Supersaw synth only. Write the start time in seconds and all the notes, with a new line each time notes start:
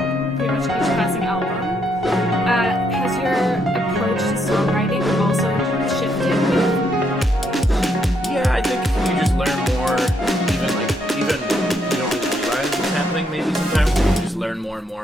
0.49 C#4 G#4 C5 D#5 F5
0.69 F#4 C#5 F5 G#5 A#5
0.89 F#4 C#5 F5 G#5 A#5
1.41 F#4 C#5 F5 G#5 A#5
2.12 F#4 C#5 F5 G#5 A#5
2.32 F#4 D#5 F5 A#5 C#6
2.53 F#4 D#5 F5 A#5 C#6
3.05 F#4 D#5 F5 A#5 C#6
3.75 F#4 D#5 F5 A#5 C#6
3.96 G#3 G#4 C#5 F#5 A#5
4.16 G#3 G#4 C#5 F#5 A#5
4.68 G#3 G#4 C#5 F#5 C#6
5.39 G#3 G#4 C#5 F#5 A#5
5.59 C#4 G#4 C5 D#5 F5
5.79 C#4 G#4 C5 D#5 F5
6.31 C#4 G#4 C5 D#5 A#5
7.02 C#4 G#4 C5 D#5 F5
7.22 F#4 C#5 F5 G#5 A#5
7.43 F#4 C#5 F5 G#5 A#5
7.95 F#4 C#5 F5 G#5 A#5
8.65 F#4 C#5 F5 G#5 A#5
8.85 F#4 D#5 F5 A#5 C#6
9.06 F#4 D#5 F5 A#5 C#6
9.58 F#4 D#5 F5 A#5 C#6
10.28 F#4 D#5 F5 A#5 C#6
10.49 G#3 G#4 C#5 F#5 A#5
10.69 G#3 G#4 C#5 F#5 A#5
11.21 G#3 G#4 C#5 F#5 C#6
11.92 G#3 G#4 C#5 F#5 A#5
12.12 C#4 G#4 C5 D#5 F5
12.32 C#4 G#4 C5 D#5 F5
12.84 C#4 G#4 C5 D#5 A#5
13.55 C#4 G#4 C5 D#5 F5
13.75 F#4 C#5 F5 G#5 A#5
13.96 F#4 C#5 F5 G#5 A#5